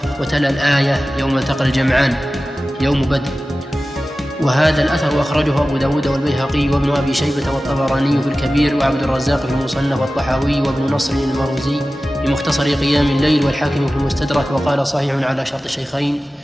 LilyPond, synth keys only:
\new Staff \with { instrumentName = "Synth keys" } { \time 4/4 \key des \major \tempo 4 = 130 <des' ees' aes'>8 <des' ees' bes'>8 <des' ees' aes'>8 <des' ees' aes'>8 <des' ees' aes'>8 <des' ees' aes'>8 <des' ees' aes'>8 <des' ees' aes'>8 | <c' f' aes'>8 <c' f' aes'>8 <c' f' aes'>8 <c' f' aes'>8 <c' f' aes'>8 <c' f' aes'>8 <c' f' aes'>8 <c' f' aes'>8 | <des' ees' aes'>8 <des' ees' bes'>8 <des' ees' aes'>8 <des' ees' aes'>8 <des' ees' bes'>8 <des' ees' aes'>8 <des' ees' aes'>8 <des' ees' aes'>8 | <c' f' aes'>8 <c' f' bes'>8 <c' f' bes'>8 <c' f' aes'>8 <c' f' aes'>8 <c' f' aes'>8 <c' f' aes'>8 <c' f' aes'>8 |
<c' f' bes'>8 <c' f' bes'>8 <c' f' bes'>8 <c' f' c''>8 <c' f' bes'>8 <c' f' bes'>8 <c' f' bes'>8 <c' f' bes'>8 | <c' aes' bes'>8 <c' aes' bes'>8 <c' aes' bes'>8 <c' aes' bes'>8 <c' aes' bes'>8 <c' aes' bes'>8 <c' aes' bes'>8 <c' aes' bes'>8 | <des' ees' aes'>8 <des' ees' aes'>8 <des' ees' bes'>8 <des' ees' aes'>8 <des' ees' aes'>8 <des' ees' aes'>8 <des' ees' aes'>8 <des' ees' aes'>8 | <c' f' aes'>8 <c' f' aes'>8 <c' f' aes'>8 <c' f' bes'>8 <c' f' aes'>8 <c' f' aes'>8 <c' f' aes'>8 <c' f' bes'>8 | }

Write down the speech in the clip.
وتلا الآية يوم التقى الجمعان يوم بدر. وهذا الأثر أخرجه أبو داود والبيهقي وابن أبي شيبة والطبراني في الكبير وعبد الرزاق في المصنف والطحاوي وابن نصر المروزي في مختصر قيام الليل والحاكم في المستدرك وقال صحيح على شرط الشيخين